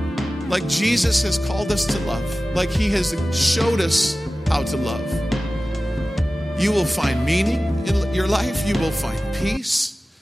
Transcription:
Already playing: tine electric piano D3 F3 A3 C4 E4, lead electric guitar D4, string section C5 D6 E6
0.18 analog synth bass D2, snare, closed hi-hat
0.41 closed hi-hat
0.60 analog synth bass C2, tine electric piano D3 F3 A3 C4 E4, closed hi-hat
0.84 analog synth bass A1
1.02 analog synth bass C2, tine electric piano B2 C3 E3 G3 E4, string section E3 G3 E4 G4 D5, lead electric guitar D5, kick, closed hi-hat, high conga
1.26 high conga
1.46 closed hi-hat
1.69 analog synth bass G1, high conga
1.89 lead electric guitar C5, snare, closed hi-hat, high conga
2.12 high conga
2.32 closed hi-hat
2.55 high conga
2.75 lead electric guitar B4, kick, closed hi-hat, high conga
2.98 high conga
3.17 analog synth bass E2, tine electric piano C3 E3 G3 B3 E4, closed hi-hat
3.41 high conga
3.61 lead electric guitar A4, snare, closed hi-hat, high conga
3.83 high conga
4.03 analog synth bass D2, string section D3 F3 A3 C5, closed hi-hat
4.26 high conga
4.46 tine electric piano D3 F3 A3 C4 E4, lead electric guitar D5, kick, closed hi-hat, high conga
4.69 high conga
4.89 closed hi-hat
5.12 analog synth bass A1, high conga
5.32 lead electric guitar C5, snare, closed hi-hat, high conga
5.55 high conga
5.75 string section D5, closed hi-hat
5.98 high conga
6.18 analog synth bass D2, lead electric guitar D5, kick, closed hi-hat, high conga
6.41 high conga
6.60 closed hi-hat
6.84 high conga
7.03 analog synth bass D2, lead electric guitar E5, snare, closed hi-hat, high conga
7.26 high conga
7.45 tine electric piano D3 F3 A3 C4 E4, closed hi-hat
7.69 high conga
7.88 analog synth bass C2, tine electric piano B2 C3 E3 G3 E4, string section E3 G3 D4 G4, lead electric guitar D5, kick, closed hi-hat, high conga
8.12 high conga
8.32 closed hi-hat
8.55 analog synth bass G1, high conga
8.75 lead electric guitar C5, snare, closed hi-hat, high conga
8.98 high conga
9.17 closed hi-hat
9.40 high conga

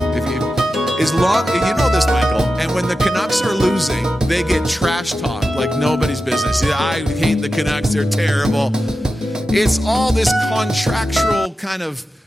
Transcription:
Already playing: upright bass D#2, nylon-string guitar D#3 B3 F#4 G#4, cavaquinho D#4 G#4 B4, mandolin D#5
0.00 cavaquinho D#5
0.12 pandeiro
0.26 nylon-string guitar B3 F#4 G#4, cavaquinho D#4 G#4 B4 D#5, pandeiro
0.41 cavaquinho D#4 G#4 B4 D#5, pandeiro
0.57 upright bass F#2, nylon-string guitar D#3, mandolin D#5, pandeiro
0.73 nylon-string guitar B3 F#4 G#4, cavaquinho G#4 B4 D#5, mandolin C#5, pandeiro
0.87 mandolin C#5, pandeiro
1.01 nylon-string guitar C#4 E4 A#4, cavaquinho G#4 B4 D#5, pandeiro
1.17 upright bass F#2, nylon-string guitar F#3, cavaquinho E4 A#4 C#5 F#5, pandeiro
1.34 nylon-string guitar C#4 E4 A#4, mandolin E5, pandeiro
1.47 cavaquinho E4 A#4 C#5 F#5, mandolin E5, pandeiro
1.61 upright bass F#2, cavaquinho E4 A#4 C#5 F#5, pandeiro
1.77 upright bass C#2, nylon-string guitar C#3 C#4 E4 A#4, mandolin E5, pandeiro
1.93 cavaquinho A#4 C#5 F#5, pandeiro
2.07 nylon-string guitar C#4 E4 A#4, cavaquinho E4 A#4 C#5 F#5, mandolin F#5, pandeiro
2.21 cavaquinho A#4 C#5 F#5, mandolin D#5, pandeiro
2.38 upright bass B1, nylon-string guitar B2 F#3 A#3 D#4, cavaquinho D#4 A#4 B4 D#5, pandeiro
2.55 pandeiro
2.67 nylon-string guitar F#3 A#3 D#4, cavaquinho D#4 A#4 B4 D#5, pandeiro
2.82 cavaquinho D#4 A#4 B4 D#5, pandeiro
2.99 nylon-string guitar F#2, upright bass F#2, mandolin D#5, pandeiro
3.14 nylon-string guitar F#3 A#3 D#4, cavaquinho A#4 B4 D#5, pandeiro
3.29 mandolin B4, pandeiro
3.43 nylon-string guitar F#3 A#3 D#4, cavaquinho A#4 B4 D#5, pandeiro
3.60 upright bass F#2, nylon-string guitar B2, cavaquinho D#4 A#4 B4 D#5, pandeiro
3.75 nylon-string guitar F#3 D#4, pandeiro
3.89 upright bass B1, cavaquinho D#4 A#4 B4 D#5, pandeiro
4.03 cavaquinho D#4 A#4 B4 D#5, pandeiro
4.21 upright bass C#2, nylon-string guitar F#2 F#3 A#3 D#4, pandeiro
4.36 cavaquinho A#4 B4 D#5, pandeiro
4.49 upright bass D#2, nylon-string guitar F#3 A#3 D#4, cavaquinho D#4 A#4 B4 D#5, pandeiro
4.63 cavaquinho A#4 B4 D#5, pandeiro
4.81 upright bass E2, nylon-string guitar E3 B3 D#4 G#4, pandeiro
4.97 pandeiro
5.11 nylon-string guitar B3 D#4 G#4, pandeiro
5.25 upright bass E2, pandeiro
5.42 upright bass E2, nylon-string guitar B2, mandolin E5, pandeiro
5.58 nylon-string guitar B3 G#4, pandeiro
5.71 pandeiro
5.86 pandeiro
6.02 upright bass F#2, nylon-string guitar F#3 C#4 F#4 A4, pandeiro
6.18 pandeiro
6.31 nylon-string guitar C#4 F#4 A4, mandolin D#5, pandeiro
6.46 upright bass C#2, pandeiro
6.62 upright bass F#2, nylon-string guitar C#3, mandolin C#5, pandeiro
6.78 nylon-string guitar C#4 F#4 A4, pandeiro
6.92 pandeiro
7.06 upright bass F#2, nylon-string guitar D4 E4 B4, pandeiro
7.23 upright bass G#2, nylon-string guitar G#3, pandeiro
7.38 pandeiro
7.52 nylon-string guitar D4 E4 B4, pandeiro
7.66 upright bass G#2, pandeiro
7.83 upright bass G#2, nylon-string guitar G#3, pandeiro
7.99 nylon-string guitar D4 E4 B4, pandeiro
8.13 pandeiro
8.28 pandeiro
8.44 upright bass A2, nylon-string guitar A3 C4 E4 B4, pandeiro
8.60 pandeiro
8.74 nylon-string guitar C4 E4 B4, pandeiro
8.88 upright bass E2, pandeiro
9.04 upright bass A2, nylon-string guitar E3, pandeiro
9.20 nylon-string guitar C4 E4 B4, pandeiro
9.35 pandeiro
9.49 upright bass E2, nylon-string guitar A3 C#4 F#4, pandeiro
9.65 upright bass D2, nylon-string guitar D3, pandeiro
9.81 pandeiro
9.95 nylon-string guitar A3 C#4 F#4, pandeiro
10.09 upright bass D2, pandeiro
10.25 upright bass G#2, mandolin F#5, pandeiro
10.42 nylon-string guitar C#4 F#4, pandeiro
10.56 pandeiro
10.70 pandeiro
10.86 upright bass C#2, nylon-string guitar C#3 F#3 A#3 E4, pandeiro
11.03 pandeiro
11.16 nylon-string guitar F#3 A#3 E4, mandolin E5, pandeiro
11.30 upright bass C#2, pandeiro

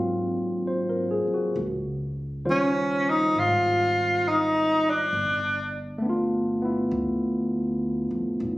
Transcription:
Already playing: upright bass G#1, tine electric piano F#3 A#3 C4 F4
0.67 tine electric piano C5
0.90 tine electric piano A#4
1.11 tine electric piano G#4
1.27 muted upright bass stroke
1.34 tine electric piano F#4
1.56 upright bass C#2
2.45 tine electric piano D#3 G3 F4 C5
2.50 tenor saxophone C#4
3.10 tenor saxophone D#4
3.35 upright bass G#1, tenor saxophone F4
4.28 tenor saxophone D#4
4.90 tenor saxophone D4
5.13 upright bass G1
5.98 tine electric piano A3
6.02 tine electric piano B3 D4
6.09 tine electric piano F4
6.62 tine electric piano B3 E4
6.91 upright bass D2
8.11 upright bass F2
8.40 upright bass B1

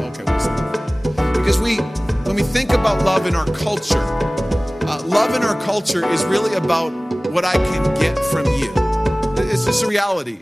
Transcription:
Already playing: analog synth pad E3 B3 D4 G#4, grand piano B3 D4 E4 G#4
0.14 shaker
0.27 sub bass D1, analog synth pad D3 F3 A3 E5, grand piano D4 E4 F4 A4, kick, low conga, shaker
0.43 nylon-string guitar G#4 B4, high conga, shaker
0.57 nylon-string guitar A4 C#5, high conga, shaker
0.74 cross-stick, shaker
0.88 kick, shaker
1.04 nylon-string guitar G#4 B4, high conga, shaker
1.18 sub bass B1, grand piano B3 D4 F#4 A4, analog synth pad B3 D4, high conga, low conga, shaker
1.35 nylon-string guitar F#4 A4, cross-stick, shaker
1.48 nylon-string guitar F#4 B4, kick, shaker
1.65 shaker
1.78 nylon-string guitar A4 C#5, cross-stick, high conga, shaker
1.95 sub bass A1, shaker
2.09 sub bass F#1, kick, cross-stick, low conga, shaker
2.25 nylon-string guitar B4 D5, shaker
2.39 sub bass E1, nylon-string guitar G#4 B4, high conga, low conga, shaker
2.57 shaker
2.69 sub bass F#1, analog synth pad F#3 C#4 E4 A4, grand piano C#4 E4 F#4 A4, nylon-string guitar F#4 B4, kick, low conga, shaker
2.86 high conga, shaker
2.99 nylon-string guitar A4 C#5, high conga, shaker
3.16 nylon-string guitar F#4 A4, cross-stick, shaker
3.30 kick, shaker
3.47 nylon-string guitar G#4 B4, high conga, shaker
3.60 nylon-string guitar A4 C#5, high conga, low conga, shaker
3.77 cross-stick, shaker
3.90 sub bass E1, analog synth pad E3 B3 D4 G#4, grand piano D4 E4 G#4 B4, nylon-string guitar G#4 B4, kick, shaker
4.08 shaker
4.20 nylon-string guitar A4 C#5, cross-stick, high conga, shaker
4.37 sub bass D1, nylon-string guitar A4 C#5, shaker
4.51 nylon-string guitar G#4 B4, kick, low conga, shaker
4.68 shaker
4.81 nylon-string guitar E4 G#4, cross-stick, high conga, low conga, shaker
4.99 shaker
5.12 analog synth pad D3 F3 A3 E5, grand piano D4 E4 F4 A4
5.29 nylon-string guitar F4 A4
5.42 nylon-string guitar G#4 B4
5.89 nylon-string guitar A4 C#5
6.02 grand piano B3 D4 F#4 A4, analog synth pad B3
6.20 nylon-string guitar B4 D5
6.33 nylon-string guitar F#4 B4
6.64 nylon-string guitar F#4 A4
7.11 nylon-string guitar F#4 A4
7.24 nylon-string guitar G#4 B4
7.54 sub bass F#1, analog synth pad F#3 A3 C#4, grand piano A3 C#4 F#4 A4, nylon-string guitar F#4 B4, clean electric guitar C#5, kick, impact, low conga, shaker
7.71 shaker
7.84 nylon-string guitar A4 C#5, high conga, shaker
8.01 nylon-string guitar F#4 A4, kick, cross-stick, mid tom, shaker
8.15 clean electric guitar C#5, shaker
8.32 nylon-string guitar G#4 B4, high conga, shaker
8.45 nylon-string guitar A4 C#5, clean electric guitar B4, kick, open hi-hat, high conga, low conga, shaker
8.62 cross-stick, shaker
8.75 sub bass A1, nylon-string guitar F#4 B4, clean electric guitar A4, kick, shaker
8.93 shaker
9.06 nylon-string guitar A4 C#5, kick, cross-stick, high conga, shaker
9.22 sub bass F#1, nylon-string guitar A4 C#5, shaker
9.36 nylon-string guitar F#4 B4, low conga, shaker
9.53 mid tom, shaker
9.66 nylon-string guitar F#4 A4, clean electric guitar B4, cross-stick, high conga, low conga, shaker
9.84 shaker

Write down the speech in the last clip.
okay, what's love? Because we, when we think about love in our culture, uh, love in our culture is really about what I can get from you. It's just a reality.